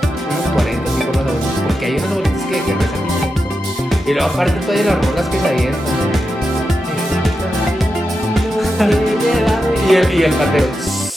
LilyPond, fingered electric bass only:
\new Staff \with { instrumentName = "Fingered electric bass" } { \clef bass \time 4/4 \key d \minor \tempo 4 = 108 d,16 r8 d,16 r16 d,16 c,16 r16 d,8 r16 g,16 r8 g,16 r16 | g,16 r8 g,16 r16 g,16 f,16 r16 g,8 r16 c16 f,16 r16 f,16 c16 | d,16 r8 d,16 r16 d,16 c,16 r16 d,8 r16 g,16 r8 d,16 r16 | f,16 r8 f,16 r16 f,16 c,16 r16 f,8 r16 a,16 r8 f,16 r16 |
d,16 r8 d,16 r16 d,16 c,16 r16 d,8 r16 g,16 r8 g,16 r16 | }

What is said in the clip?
unos 40, así con las abuelitas. Porque hay unas abuelitas que, que rezan bien lento. Y luego, aparte, todavía las rolas que se avientan de. El camino que lleva de. Y el, y el pandero.